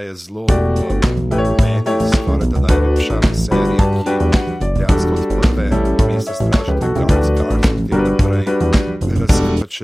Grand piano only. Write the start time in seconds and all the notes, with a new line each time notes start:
0.48 A3 F#4 G4 D5
1.31 A3 E4 G4 B4
1.38 C#5
1.86 A3 E4 G4 C#5
2.68 A3 D4 F#4 B4
3.51 G3 D4 F#4 B4 B5
3.79 A5
4.06 G3 D4 F#4 B4 G5
4.34 F#5
4.61 D5
4.89 G3 D4 F#4 A4
5.71 G3 C#4 E4 A4
6.27 C#5 E5
6.54 A4 C#5
6.68 G4 B4
6.82 F#4 A4
6.96 E4 G4
7.09 A3 D4 F4 B4
7.16 F#4
7.92 G3 D4 F#4 A#4
7.99 B4
8.46 G3 D4 F#4 B4
9.29 G3 D4 F#4 A4